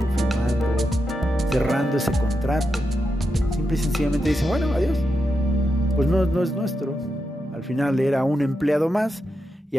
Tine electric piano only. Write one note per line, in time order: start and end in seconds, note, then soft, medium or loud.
0.16 0.57 C4 medium
0.16 0.58 D#4 medium
0.16 0.59 A#4 medium
0.16 0.59 D5 medium
0.60 0.73 C4 medium
0.60 0.74 D#4 medium
0.60 0.74 A#4 medium
0.60 0.75 D5 medium
1.07 1.64 C4 medium
1.07 1.65 D#4 medium
1.07 1.65 A#4 medium
1.07 1.66 D5 medium
1.67 2.08 C4 medium
1.67 2.09 D#4 medium
1.67 2.10 A#4 medium
1.67 2.10 D5 medium
4.20 8.29 C4 medium
4.20 8.32 D#4 medium
4.26 8.35 A#4 medium
4.26 8.39 D5 medium